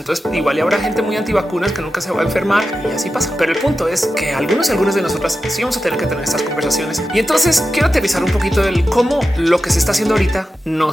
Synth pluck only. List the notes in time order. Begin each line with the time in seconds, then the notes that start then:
0.25 A4
0.37 D5
0.72 A4
0.84 F#5
0.96 A4
1.08 A5
1.31 A4
1.43 D5
1.67 A4
2.14 A4
2.26 D5
2.61 A4
2.73 F#5
2.85 A4
2.97 A5
3.20 A4
3.32 D5
3.55 A4
4.03 A4
4.15 D5
4.50 A4
4.62 F#5
4.74 A4
4.86 A5
5.09 A4
5.21 D5
5.44 A4
5.92 A4
6.04 D5
6.39 A4
6.51 F#5
6.63 A4
6.75 A5
6.98 A4
7.10 F#5
7.33 B4
7.81 A4
7.93 F#5
8.28 A4
8.40 A5
8.52 A4
8.64 C#6
8.87 A4
8.99 F#5
9.22 A4
9.70 A4
9.82 F#5
10.17 A4
10.29 A5